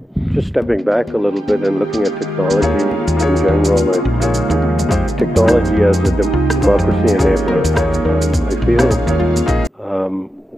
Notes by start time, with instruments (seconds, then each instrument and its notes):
0.34 ambient pad D#3 G#3 F4 G4, shaker
0.51 shaker
0.62 high conga
0.79 shaker
0.91 shaker
1.07 high conga, shaker
1.36 shaker
1.48 high conga, shaker
1.65 shaker
1.93 high conga, shaker
2.05 shaker
2.22 shaker
2.50 high conga, shaker
2.61 fretless electric bass D#2, ambient pad C#3 D#4, grand piano A#3 D#4 F4 G#4 C#5, shaker
2.79 shaker
2.91 high conga
3.07 fretless electric bass D#2, shaker
3.17 grand piano A#3 D#4 F4, shaker
3.21 grand piano G#4 C#5
3.36 high conga, shaker
3.48 fretless electric bass D#2
3.65 shaker
3.76 high conga, shaker
3.93 shaker
4.05 fretless electric bass A#1
4.20 grand piano A#3 D#4 F4 G#4 C#5, high conga, shaker
4.34 shaker
4.48 fretless electric bass D#2, grand piano A#3 D#4 F4 G#4 C#5, high tom, shaker
4.62 mid tom
4.79 mid tom, high conga, shaker
4.89 fretless electric bass F2, ambient pad F3 G#3 D#4 G4, grand piano G#3 D#4 F4 G4 C5, kick, shaker
5.08 shaker
5.20 mid tom, high conga
5.36 fretless electric bass F2, shaker
5.45 grand piano G#3 D#4 F4, synth pluck D#4, kick, cross-stick
5.49 grand piano G4 C5, shaker
5.65 high conga, shaker
5.77 fretless electric bass F2
5.93 shaker
6.04 kick, high conga, shaker
6.22 shaker
6.33 fretless electric bass C2, synth pluck F4
6.50 cross-stick, high conga, shaker
6.61 grand piano G#3 D#4 F4 G4 C5, kick, shaker
6.79 fretless electric bass F2, shaker
6.91 low conga
7.07 high conga, shaker
7.18 fretless electric bass D#2, ambient pad D#3 C#4 F4, grand piano A#3 D#4 F4 G#4 C#5, synth pluck G#4, kick, shaker
7.36 shaker
7.48 synth pluck A#4, mid tom, high conga
7.64 fretless electric bass D#2, shaker
7.74 grand piano A#3 D#4 F4, synth pluck C#5, kick, cross-stick, shaker
7.78 grand piano G#4 C#5
7.93 high conga, shaker
8.05 fretless electric bass D#2, synth pluck A#4
8.22 shaker
8.33 kick, high conga, shaker
8.51 shaker
8.62 fretless electric bass A#1, mid tom
8.77 grand piano A#3 D#4 F4 G#4 C#5, cross-stick, high conga, shaker
8.91 synth pluck G#4, kick, shaker
9.06 fretless electric bass D#2, grand piano A#3 D#4 F4 G#4 C#5, shaker
9.19 synth pluck F4, low conga
9.36 high conga, shaker
9.46 fretless electric bass A#1, grand piano A#3 D#4 F4 G#4 D#5, ambient pad A#3, kick, shaker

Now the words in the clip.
just stepping back a little bit and looking at technology in general and technology as a de- democracy enabler, um, I feel um,